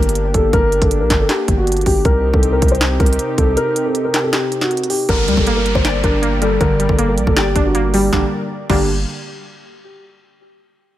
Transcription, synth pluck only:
0, 0, Header, 1, 2, 480
1, 0, Start_track
1, 0, Key_signature, -2, "minor"
1, 0, Tempo, 379747
1, 672, Time_signature, 4, 2, 24, 8
1, 13867, End_track
2, 0, Start_track
2, 0, Title_t, "Synth pluck"
2, 0, Program_c, 0, 84
2, 6439, Note_on_c, 0, 50, 98
2, 6678, Note_on_c, 0, 55, 77
2, 6916, Note_on_c, 0, 58, 98
2, 7396, Note_on_c, 0, 74, 109
2, 7636, Note_off_c, 0, 50, 0
2, 7639, Note_on_c, 0, 62, 83
2, 7851, Note_off_c, 0, 58, 0
2, 7866, Note_on_c, 0, 58, 94
2, 7875, Note_off_c, 0, 55, 0
2, 8115, Note_on_c, 0, 55, 89
2, 8353, Note_on_c, 0, 50, 99
2, 8571, Note_off_c, 0, 55, 0
2, 8586, Note_on_c, 0, 55, 84
2, 8594, Note_off_c, 0, 74, 0
2, 8815, Note_off_c, 0, 58, 0
2, 8831, Note_on_c, 0, 58, 89
2, 8835, Note_off_c, 0, 62, 0
2, 9315, Note_on_c, 0, 74, 97
2, 9550, Note_on_c, 0, 62, 87
2, 9553, Note_off_c, 0, 50, 0
2, 9777, Note_off_c, 0, 58, 0
2, 9789, Note_off_c, 0, 55, 0
2, 9792, Note_on_c, 0, 58, 88
2, 10037, Note_on_c, 0, 55, 83
2, 10255, Note_off_c, 0, 55, 0
2, 10255, Note_off_c, 0, 58, 0
2, 10256, Note_off_c, 0, 62, 0
2, 10271, Note_on_c, 0, 50, 89
2, 10271, Note_on_c, 0, 55, 82
2, 10271, Note_on_c, 0, 58, 80
2, 10271, Note_on_c, 0, 62, 97
2, 10273, Note_off_c, 0, 74, 0
2, 10405, Note_off_c, 0, 50, 0
2, 10405, Note_off_c, 0, 55, 0
2, 10405, Note_off_c, 0, 58, 0
2, 10405, Note_off_c, 0, 62, 0
2, 10991, Note_on_c, 0, 50, 86
2, 10991, Note_on_c, 0, 58, 81
2, 10991, Note_on_c, 0, 62, 99
2, 10992, Note_on_c, 0, 55, 77
2, 11215, Note_off_c, 0, 50, 0
2, 11215, Note_off_c, 0, 55, 0
2, 11215, Note_off_c, 0, 58, 0
2, 11215, Note_off_c, 0, 62, 0
2, 13867, End_track
0, 0, End_of_file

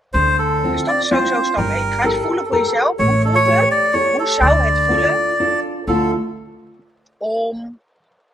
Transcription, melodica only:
0, 0, Header, 1, 2, 480
1, 0, Start_track
1, 0, Key_signature, -1, "minor"
1, 0, Tempo, 478469
1, 139, Time_signature, 3, 2, 24, 8
1, 8159, End_track
2, 0, Start_track
2, 0, Title_t, "Melodica"
2, 0, Program_c, 0, 22
2, 135, Note_on_c, 0, 72, 75
2, 372, Note_off_c, 0, 72, 0
2, 389, Note_on_c, 0, 69, 64
2, 835, Note_off_c, 0, 69, 0
2, 883, Note_on_c, 0, 74, 80
2, 1024, Note_off_c, 0, 74, 0
2, 1045, Note_on_c, 0, 74, 55
2, 1103, Note_off_c, 0, 74, 0
2, 1113, Note_on_c, 0, 72, 66
2, 1549, Note_off_c, 0, 72, 0
2, 1580, Note_on_c, 0, 70, 77
2, 2064, Note_on_c, 0, 69, 59
2, 2068, Note_off_c, 0, 70, 0
2, 2117, Note_off_c, 0, 69, 0
2, 2132, Note_on_c, 0, 69, 40
2, 2205, Note_off_c, 0, 69, 0
2, 2234, Note_on_c, 0, 69, 48
2, 2297, Note_off_c, 0, 69, 0
2, 2314, Note_on_c, 0, 69, 35
2, 2367, Note_off_c, 0, 69, 0
2, 2382, Note_on_c, 0, 69, 35
2, 2438, Note_off_c, 0, 69, 0
2, 2465, Note_on_c, 0, 69, 36
2, 2515, Note_off_c, 0, 69, 0
2, 2534, Note_on_c, 0, 69, 43
2, 2590, Note_off_c, 0, 69, 0
2, 2611, Note_on_c, 0, 69, 35
2, 2666, Note_off_c, 0, 69, 0
2, 2681, Note_on_c, 0, 69, 44
2, 2744, Note_off_c, 0, 69, 0
2, 2997, Note_on_c, 0, 73, 82
2, 3233, Note_off_c, 0, 73, 0
2, 3259, Note_on_c, 0, 69, 62
2, 3359, Note_on_c, 0, 73, 96
2, 3360, Note_off_c, 0, 69, 0
2, 3701, Note_off_c, 0, 73, 0
2, 3724, Note_on_c, 0, 74, 81
2, 3940, Note_on_c, 0, 73, 80
2, 3959, Note_off_c, 0, 74, 0
2, 4183, Note_off_c, 0, 73, 0
2, 4208, Note_on_c, 0, 69, 68
2, 4431, Note_on_c, 0, 74, 69
2, 4441, Note_off_c, 0, 69, 0
2, 5620, Note_off_c, 0, 74, 0
2, 5898, Note_on_c, 0, 69, 67
2, 6133, Note_off_c, 0, 69, 0
2, 8159, End_track
0, 0, End_of_file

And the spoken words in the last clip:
Dus dat is sowieso stap 1. Ga eens voelen voor jezelf. Hoe voelt het? Hoe zou het voelen om